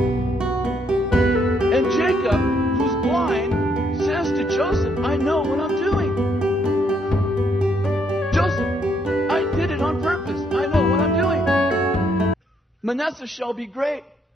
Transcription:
Already playing: B1 B3
0.40 F#4
0.65 B3, frame drum
0.89 G4
1.12 E2 B3 B4, frame drum
1.35 A4
1.59 G4
1.83 B3 F#4, frame drum
2.09 G4
2.31 D2 C4 E4, frame drum
2.80 A4
3.03 B3, frame drum
3.28 G4
3.51 E2 D4, frame drum
3.76 B3
4.00 G4
4.23 D4 B4, frame drum
4.48 G4, frame drum
4.71 E2 A4, frame drum
4.96 B3 G4
5.20 G4
5.44 D4 E4, frame drum
5.68 G4, frame drum
5.92 G2 G4, frame drum
6.17 B3
6.41 G4
6.64 D4 G4, frame drum
6.88 G4, frame drum
7.12 G2 G4, frame drum
7.37 B3, frame drum
7.61 G4, frame drum
7.84 D4 D5, frame drum
8.09 G4
8.22 C#5
8.32 E2 C#5, frame drum
8.58 B3
8.82 G4
9.05 D4 B4, frame drum
9.29 G4, frame drum
9.41 A4
9.53 E2 G4, frame drum
9.79 B3
10.03 G4
10.26 D4, frame drum
10.49 G4, frame drum
10.73 F#2 E4, frame drum
10.99 A3
11.23 F#4
11.47 C#4 C#5, frame drum
11.70 F#4 A4, frame drum
11.94 F#2 E4, frame drum
12.20 A3

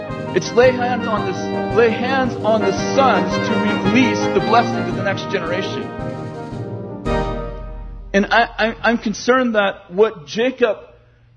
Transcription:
Already playing: C4
0.08 D#2 D#4 C5 C6, concert bass drum, snare
0.26 C4 D#4 A#4 A#5
0.44 D#3 C4 D#4 C5 C6
0.62 G2 G4 A#4 A#5, concert bass drum, snare
0.80 A#3 D#4 C5 C6
0.98 D#3 A#3 D#4 A#4 A#5
1.16 G2 F4 G4 G5, concert bass drum, snare
1.34 A#3 D#4, snare
1.51 D#3 A#3 D4 D#4, snare
1.70 G2 C4, concert bass drum, snare
1.88 A#3 D#4, snare
2.05 D#3 A#3 D#4, snare
2.24 G2 A#3, concert bass drum, snare
2.41 A#3 D#4
2.59 D#3 A#3 D4 D#4 F4 F5
2.77 G2 D#4 G4 G5, concert bass drum, snare, crash
2.95 A#3 C#4 D#4 G#4 G#5
3.13 D#3 A#3 C#4 D#4 A#4 A#5
3.30 G2 C5 C6, concert bass drum, snare
3.48 A#3 C#4 D#4 A#4 A#5, snare
3.66 D#3 A#3 C#4 D#4 A#4 A#5, snare
3.84 G#2 C4 G#4 G#5, concert bass drum, snare
4.02 G#3 C4 D#4 A#4 A#5, snare
4.20 D#3 G#3 C4 D#4 G#4 G#5, snare
4.38 A#2 G4 G5, concert bass drum, snare
4.55 G#3 A#3 D4
4.73 G#3 A#3 D4 F4 F5
4.91 D#2 A#3 D#4 D#5, concert bass drum, snare
5.09 G3 A#3 D#4
5.26 G3 A#3 D#4
5.45 A#1 G3, concert bass drum, snare
5.62 G3 G#3 A#3 D#4, snare
5.80 G3 A#3 D#4, snare
5.99 D#2 C4, concert bass drum, snare
6.15 G3 A#3 D#4
6.34 G3 A#3 D#4
6.52 A#1 G3, concert bass drum, snare
6.70 G3 A#3 D#4
6.87 G3 A#3 D4 D#4
7.05 D#2 G3 A#3 D#4 D#5 D#6, concert bass drum, snare, crash

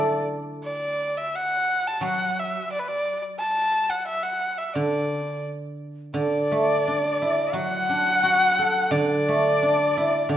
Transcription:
Already playing: D3 A3 D4 E4 A4 D5
0.64 D5
1.18 E5
1.35 F#5
1.87 A5
2.01 F#3 F#5
2.40 E5
2.72 D5
2.79 B4
2.88 D5
3.39 A5
3.90 F#5
4.07 E5
4.23 F#5
4.58 E5
4.74 D3 D5
6.14 D3 D5
6.52 A3
6.88 D4
7.22 E4
7.53 F#3 F#5
7.89 D4
8.23 F#4
8.59 A4
8.91 D3 D5
9.28 A3
9.63 D4
9.97 E4
10.29 D3 D5

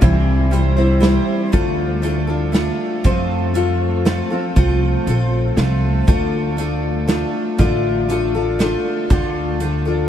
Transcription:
0.01 C2 C3 E3 G3 C4 E4 C5, kick, closed hi-hat
0.51 G3 C4 E4 C5, closed hi-hat
0.77 G3 C4 E4 C5
1.00 G3 C4 E4 C5, snare, closed hi-hat
1.52 D2 D3 A3 D4 F4 A4, kick, closed hi-hat
2.02 A3 D4 F4 A4, closed hi-hat
2.27 D4 F4 A4
2.52 A3 D4 F4 A4, snare, closed hi-hat
3.04 F2 F3 A3 C4 F4 A4, kick, closed hi-hat
3.54 A3 C4 F4 A4, closed hi-hat
4.05 A3 C4 F4 A4, snare, closed hi-hat
4.30 C4 F4 A4
4.56 C2 F3 A3 C4 F4 A4, kick, closed hi-hat
5.07 A#1 A3 C4 F4 A4, closed hi-hat
5.57 C2 A3 C4 F4 A4, snare, closed hi-hat
6.07 D2 D3 A3 D4 F4 A4, kick, closed hi-hat
6.57 A3 D4 F4 A4, closed hi-hat
7.07 A3 D4 F4 A4, snare, closed hi-hat
7.58 A1 D3 A3 D4 F4 A4, kick, closed hi-hat
8.09 A3 D4 F4 A4, closed hi-hat
8.35 D4 F4 A4
8.59 A3 D4 F4 A4, snare, closed hi-hat
9.10 D2 D3 A3 D4 F4 A4, kick, closed hi-hat
9.60 A3 D4 F4 A4, closed hi-hat
9.85 D4 F4 A4

